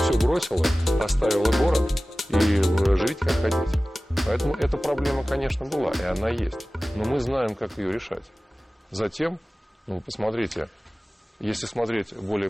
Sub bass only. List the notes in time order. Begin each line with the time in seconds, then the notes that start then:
0.13 A1
0.57 E2
0.87 G1
1.09 F1
1.45 C2
1.89 F1
2.34 E2
2.85 A1
3.22 E2
3.66 A1
4.10 E2
4.40 G1
4.62 F1
4.98 C2
5.42 F1
6.08 E1
6.16 E2
6.38 A1
6.75 E2
7.19 A1
7.63 E2
7.93 G1
8.15 F1
8.51 C2
8.95 F1
9.61 E1
9.69 E2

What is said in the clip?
все бросила, оставила город и живите как хотите. Поэтому эта проблема, конечно, была, и она есть. Но мы знаем, как ее решать. Затем ну, посмотрите, если смотреть более